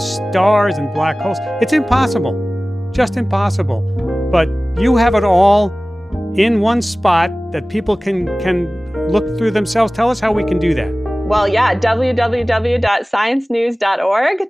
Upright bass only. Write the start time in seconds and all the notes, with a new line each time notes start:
Already playing: G#2
1.91 G2
2.95 G2
3.99 C2
5.07 E2
6.12 F2
7.86 D#2
8.21 C2
9.26 A#1
10.31 C2
11.35 F#2
12.39 F2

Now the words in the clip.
stars and black holes. It's impossible, just impossible. But you have it all in one spot that people can can look through themselves. Tell us how we can do that. Well, yeah, www.sciencenews.org.